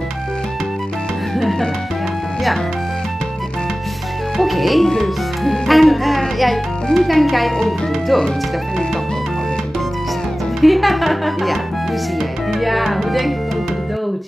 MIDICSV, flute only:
0, 0, Header, 1, 2, 480
1, 0, Start_track
1, 0, Key_signature, 0, "major"
1, 0, Tempo, 327154
1, 158, Time_signature, 4, 2, 24, 8
1, 20491, End_track
2, 0, Start_track
2, 0, Title_t, "Flute"
2, 0, Program_c, 0, 73
2, 0, Note_on_c, 0, 76, 83
2, 167, Note_off_c, 0, 76, 0
2, 196, Note_on_c, 0, 79, 89
2, 670, Note_on_c, 0, 81, 95
2, 692, Note_off_c, 0, 79, 0
2, 1133, Note_off_c, 0, 81, 0
2, 1152, Note_on_c, 0, 83, 91
2, 1240, Note_off_c, 0, 83, 0
2, 1388, Note_on_c, 0, 81, 92
2, 1875, Note_on_c, 0, 79, 83
2, 1897, Note_off_c, 0, 81, 0
2, 2087, Note_off_c, 0, 79, 0
2, 2096, Note_on_c, 0, 82, 88
2, 2345, Note_on_c, 0, 78, 94
2, 2367, Note_off_c, 0, 82, 0
2, 2809, Note_off_c, 0, 78, 0
2, 2825, Note_on_c, 0, 80, 93
2, 3709, Note_off_c, 0, 80, 0
2, 3779, Note_on_c, 0, 76, 91
2, 3989, Note_off_c, 0, 76, 0
2, 4017, Note_on_c, 0, 79, 107
2, 4451, Note_off_c, 0, 79, 0
2, 4489, Note_on_c, 0, 81, 92
2, 4926, Note_off_c, 0, 81, 0
2, 4971, Note_on_c, 0, 83, 97
2, 5059, Note_off_c, 0, 83, 0
2, 5212, Note_on_c, 0, 81, 99
2, 5870, Note_off_c, 0, 81, 0
2, 5921, Note_on_c, 0, 81, 91
2, 6172, Note_on_c, 0, 80, 103
2, 6194, Note_off_c, 0, 81, 0
2, 6408, Note_on_c, 0, 81, 104
2, 6430, Note_off_c, 0, 80, 0
2, 6873, Note_on_c, 0, 85, 105
2, 6895, Note_off_c, 0, 81, 0
2, 7582, Note_off_c, 0, 85, 0
2, 7591, Note_on_c, 0, 78, 90
2, 7811, Note_off_c, 0, 78, 0
2, 7839, Note_on_c, 0, 80, 97
2, 8278, Note_off_c, 0, 80, 0
2, 8311, Note_on_c, 0, 82, 104
2, 8754, Note_off_c, 0, 82, 0
2, 8795, Note_on_c, 0, 84, 91
2, 9013, Note_off_c, 0, 84, 0
2, 9522, Note_on_c, 0, 80, 82
2, 9766, Note_on_c, 0, 82, 89
2, 9788, Note_off_c, 0, 80, 0
2, 9995, Note_off_c, 0, 82, 0
2, 10011, Note_on_c, 0, 79, 95
2, 10490, Note_on_c, 0, 82, 97
2, 10512, Note_off_c, 0, 79, 0
2, 11437, Note_off_c, 0, 82, 0
2, 11451, Note_on_c, 0, 76, 90
2, 12108, Note_off_c, 0, 76, 0
2, 12165, Note_on_c, 0, 79, 97
2, 12644, Note_on_c, 0, 81, 103
2, 12666, Note_off_c, 0, 79, 0
2, 13367, Note_on_c, 0, 83, 92
2, 13389, Note_off_c, 0, 81, 0
2, 13603, Note_on_c, 0, 81, 100
2, 13625, Note_off_c, 0, 83, 0
2, 14075, Note_off_c, 0, 81, 0
2, 14320, Note_on_c, 0, 84, 102
2, 14537, Note_off_c, 0, 84, 0
2, 14563, Note_on_c, 0, 83, 95
2, 15226, Note_off_c, 0, 83, 0
2, 16487, Note_on_c, 0, 83, 81
2, 16703, Note_off_c, 0, 83, 0
2, 16722, Note_on_c, 0, 84, 110
2, 16968, Note_on_c, 0, 81, 90
2, 16990, Note_off_c, 0, 84, 0
2, 17190, Note_off_c, 0, 81, 0
2, 17199, Note_on_c, 0, 80, 95
2, 17452, Note_on_c, 0, 79, 87
2, 17474, Note_off_c, 0, 80, 0
2, 17679, Note_on_c, 0, 77, 97
2, 17701, Note_off_c, 0, 79, 0
2, 17930, Note_on_c, 0, 76, 81
2, 17952, Note_off_c, 0, 77, 0
2, 18162, Note_off_c, 0, 76, 0
2, 18169, Note_on_c, 0, 75, 94
2, 18417, Note_on_c, 0, 73, 79
2, 18439, Note_off_c, 0, 75, 0
2, 18634, Note_off_c, 0, 73, 0
2, 18643, Note_on_c, 0, 74, 85
2, 18892, Note_on_c, 0, 76, 85
2, 18914, Note_off_c, 0, 74, 0
2, 19121, Note_on_c, 0, 79, 109
2, 19143, Note_off_c, 0, 76, 0
2, 19364, Note_on_c, 0, 77, 93
2, 19386, Note_off_c, 0, 79, 0
2, 20491, Note_off_c, 0, 77, 0
2, 20491, End_track
0, 0, End_of_file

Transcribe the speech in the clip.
goed. ja, ja, dat is Ja. waar. Ja. Oké. Dus. En eh, ja, hoe denk jij over de dood? Dat vind ik dan ook altijd een interessante vraag. ja. Ja, hoe zie jij dat? Ja, hoe denk ik over de dood?